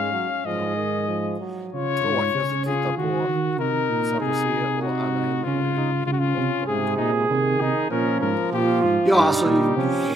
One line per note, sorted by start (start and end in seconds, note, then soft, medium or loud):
0.00 0.15 G#2 medium
0.00 0.12 G#3 medium
0.00 0.41 C#4 medium
0.00 0.47 F5 medium
0.13 0.27 F#3 medium
0.45 1.37 G#2 medium
0.45 0.76 F3 medium
0.45 1.39 G#4 medium
0.45 1.41 D#5 medium
0.76 1.07 D#3 medium
1.08 1.39 F3 medium
1.40 1.71 F#3 medium
1.72 2.02 C#3 medium
1.72 2.31 F4 medium
1.72 2.62 C#5 medium
2.04 2.34 G#2 medium
2.35 2.96 C#3 medium
2.35 2.66 C#4 medium
2.66 2.97 F4 medium
2.66 2.97 G#4 medium
2.97 3.27 D#3 medium
2.97 3.58 F#4 medium
2.97 3.62 F#4 medium
3.28 3.61 D#3 medium
3.59 3.91 C3 medium
3.59 4.84 D#4 medium
3.59 4.20 A#4 medium
3.90 4.21 A#2 medium
4.20 4.52 C3 medium
4.20 4.81 G#4 medium
4.53 5.44 C3 medium
4.82 5.44 D#4 medium
4.82 5.45 F#4 medium
5.44 6.06 C#3 medium
5.44 5.60 C#4 medium
5.44 6.06 F4 medium
5.77 5.91 D#4 medium
6.06 6.37 C#3 medium
6.06 6.67 C#4 medium
6.06 6.14 F4 medium
6.13 6.21 F#4 medium
6.20 6.66 F4 medium
6.38 6.51 C3 medium
6.67 6.98 G#2 medium
6.67 7.25 C3 medium
6.67 6.96 G#4 medium
6.67 7.63 G#4 loud
6.97 7.29 A#2 medium
6.97 7.11 D#4 medium
7.28 7.59 C3 medium
7.28 7.89 D#3 medium
7.28 7.89 G#4 medium
7.60 7.74 C3 medium
7.60 7.90 D#4 medium
7.90 8.21 A#2 medium
7.90 9.11 F3 medium
7.90 8.30 C#4 medium
7.90 8.20 A#4 medium
8.21 8.36 G#2 medium
8.21 8.51 A#4 medium
8.53 8.83 A#2 medium
8.53 9.10 F4 medium
8.53 8.84 G4 medium
8.83 8.98 G#2 medium
8.83 9.12 F4 medium
9.13 9.44 G2 medium
9.13 9.74 G3 medium
9.13 9.75 D#4 medium
9.13 9.27 G4 medium
9.45 9.76 A#2 medium
9.45 10.09 G4 medium
9.75 9.91 C3 medium
9.75 10.06 F3 medium
9.75 10.15 C#4 medium
10.07 10.15 A#2 medium
10.07 10.15 D#3 medium